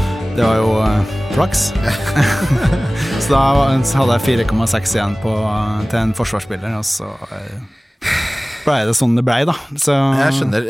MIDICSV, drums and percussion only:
0, 0, Header, 1, 2, 480
1, 0, Start_track
1, 0, Tempo, 448096
1, 924, Time_signature, 4, 2, 24, 8
1, 10592, End_track
2, 0, Start_track
2, 0, Title_t, "Drums"
2, 202, Note_on_c, 9, 49, 64
2, 219, Note_on_c, 9, 82, 68
2, 309, Note_off_c, 9, 49, 0
2, 326, Note_off_c, 9, 82, 0
2, 443, Note_on_c, 9, 49, 81
2, 447, Note_on_c, 9, 82, 88
2, 453, Note_on_c, 9, 38, 117
2, 550, Note_off_c, 9, 49, 0
2, 554, Note_off_c, 9, 82, 0
2, 560, Note_off_c, 9, 38, 0
2, 683, Note_on_c, 9, 49, 62
2, 702, Note_on_c, 9, 82, 64
2, 790, Note_off_c, 9, 49, 0
2, 810, Note_off_c, 9, 82, 0
2, 919, Note_on_c, 9, 49, 78
2, 921, Note_on_c, 9, 36, 114
2, 930, Note_on_c, 9, 82, 83
2, 1026, Note_off_c, 9, 49, 0
2, 1028, Note_off_c, 9, 36, 0
2, 1037, Note_off_c, 9, 82, 0
2, 1154, Note_on_c, 9, 49, 59
2, 1182, Note_on_c, 9, 82, 70
2, 1261, Note_off_c, 9, 49, 0
2, 1290, Note_off_c, 9, 82, 0
2, 1388, Note_on_c, 9, 49, 77
2, 1397, Note_on_c, 9, 38, 105
2, 1424, Note_on_c, 9, 82, 88
2, 1495, Note_off_c, 9, 49, 0
2, 1504, Note_off_c, 9, 38, 0
2, 1531, Note_off_c, 9, 82, 0
2, 1631, Note_on_c, 9, 49, 60
2, 1639, Note_on_c, 9, 36, 89
2, 1641, Note_on_c, 9, 38, 34
2, 1653, Note_on_c, 9, 82, 63
2, 1738, Note_off_c, 9, 49, 0
2, 1746, Note_off_c, 9, 36, 0
2, 1748, Note_off_c, 9, 38, 0
2, 1761, Note_off_c, 9, 82, 0
2, 1870, Note_on_c, 9, 49, 87
2, 1879, Note_on_c, 9, 36, 119
2, 1887, Note_on_c, 9, 82, 87
2, 1977, Note_off_c, 9, 49, 0
2, 1986, Note_off_c, 9, 36, 0
2, 1994, Note_off_c, 9, 82, 0
2, 2118, Note_on_c, 9, 49, 65
2, 2131, Note_on_c, 9, 82, 70
2, 2225, Note_off_c, 9, 49, 0
2, 2238, Note_off_c, 9, 82, 0
2, 2352, Note_on_c, 9, 49, 91
2, 2361, Note_on_c, 9, 38, 122
2, 2370, Note_on_c, 9, 82, 94
2, 2459, Note_off_c, 9, 49, 0
2, 2468, Note_off_c, 9, 38, 0
2, 2477, Note_off_c, 9, 82, 0
2, 2600, Note_on_c, 9, 49, 64
2, 2612, Note_on_c, 9, 82, 80
2, 2707, Note_off_c, 9, 49, 0
2, 2719, Note_off_c, 9, 82, 0
2, 2841, Note_on_c, 9, 49, 81
2, 2842, Note_on_c, 9, 36, 102
2, 2847, Note_on_c, 9, 82, 110
2, 2948, Note_off_c, 9, 49, 0
2, 2949, Note_off_c, 9, 36, 0
2, 2955, Note_off_c, 9, 82, 0
2, 3085, Note_on_c, 9, 82, 85
2, 3089, Note_on_c, 9, 49, 63
2, 3192, Note_off_c, 9, 82, 0
2, 3196, Note_off_c, 9, 49, 0
2, 3326, Note_on_c, 9, 49, 86
2, 3331, Note_on_c, 9, 82, 104
2, 3335, Note_on_c, 9, 38, 109
2, 3433, Note_off_c, 9, 49, 0
2, 3438, Note_off_c, 9, 82, 0
2, 3443, Note_off_c, 9, 38, 0
2, 3554, Note_on_c, 9, 82, 68
2, 3565, Note_on_c, 9, 36, 84
2, 3571, Note_on_c, 9, 49, 69
2, 3661, Note_off_c, 9, 82, 0
2, 3672, Note_off_c, 9, 36, 0
2, 3678, Note_off_c, 9, 49, 0
2, 3802, Note_on_c, 9, 36, 119
2, 3808, Note_on_c, 9, 38, 71
2, 3810, Note_on_c, 9, 82, 89
2, 3909, Note_off_c, 9, 36, 0
2, 3916, Note_off_c, 9, 38, 0
2, 3918, Note_off_c, 9, 82, 0
2, 3934, Note_on_c, 9, 38, 65
2, 4041, Note_off_c, 9, 38, 0
2, 4059, Note_on_c, 9, 82, 70
2, 4166, Note_off_c, 9, 82, 0
2, 4181, Note_on_c, 9, 38, 73
2, 4288, Note_off_c, 9, 38, 0
2, 4295, Note_on_c, 9, 82, 86
2, 4299, Note_on_c, 9, 38, 90
2, 4402, Note_off_c, 9, 82, 0
2, 4406, Note_off_c, 9, 38, 0
2, 4534, Note_on_c, 9, 82, 63
2, 4536, Note_on_c, 9, 38, 96
2, 4641, Note_off_c, 9, 82, 0
2, 4643, Note_off_c, 9, 38, 0
2, 4664, Note_on_c, 9, 38, 81
2, 4768, Note_on_c, 9, 36, 99
2, 4770, Note_on_c, 9, 42, 71
2, 4771, Note_off_c, 9, 38, 0
2, 4875, Note_off_c, 9, 36, 0
2, 4877, Note_off_c, 9, 42, 0
2, 5018, Note_on_c, 9, 42, 55
2, 5125, Note_off_c, 9, 42, 0
2, 5248, Note_on_c, 9, 42, 74
2, 5258, Note_on_c, 9, 38, 98
2, 5355, Note_off_c, 9, 42, 0
2, 5365, Note_off_c, 9, 38, 0
2, 5493, Note_on_c, 9, 42, 61
2, 5600, Note_off_c, 9, 42, 0
2, 5729, Note_on_c, 9, 42, 82
2, 5836, Note_off_c, 9, 42, 0
2, 5959, Note_on_c, 9, 36, 75
2, 5965, Note_on_c, 9, 42, 62
2, 6066, Note_off_c, 9, 36, 0
2, 6072, Note_off_c, 9, 42, 0
2, 6199, Note_on_c, 9, 42, 77
2, 6209, Note_on_c, 9, 38, 104
2, 6306, Note_off_c, 9, 42, 0
2, 6316, Note_off_c, 9, 38, 0
2, 6431, Note_on_c, 9, 42, 59
2, 6432, Note_on_c, 9, 36, 81
2, 6538, Note_off_c, 9, 42, 0
2, 6539, Note_off_c, 9, 36, 0
2, 6666, Note_on_c, 9, 42, 74
2, 6671, Note_on_c, 9, 36, 92
2, 6773, Note_off_c, 9, 42, 0
2, 6778, Note_off_c, 9, 36, 0
2, 6919, Note_on_c, 9, 42, 59
2, 7026, Note_off_c, 9, 42, 0
2, 7163, Note_on_c, 9, 42, 71
2, 7173, Note_on_c, 9, 38, 96
2, 7270, Note_off_c, 9, 42, 0
2, 7280, Note_off_c, 9, 38, 0
2, 7391, Note_on_c, 9, 42, 58
2, 7498, Note_off_c, 9, 42, 0
2, 7622, Note_on_c, 9, 42, 82
2, 7729, Note_off_c, 9, 42, 0
2, 7857, Note_on_c, 9, 42, 58
2, 7868, Note_on_c, 9, 36, 77
2, 7964, Note_off_c, 9, 42, 0
2, 7975, Note_off_c, 9, 36, 0
2, 8112, Note_on_c, 9, 36, 49
2, 8219, Note_off_c, 9, 36, 0
2, 8365, Note_on_c, 9, 38, 71
2, 8472, Note_off_c, 9, 38, 0
2, 8477, Note_on_c, 9, 43, 65
2, 8584, Note_off_c, 9, 43, 0
2, 10592, End_track
0, 0, End_of_file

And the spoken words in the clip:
Det var jo eh, flaks. så da hadde jeg 4,6 igjen på, til en forsvarsspiller, og så eh, ble det sånn det ble, da. Så Jeg skjønner.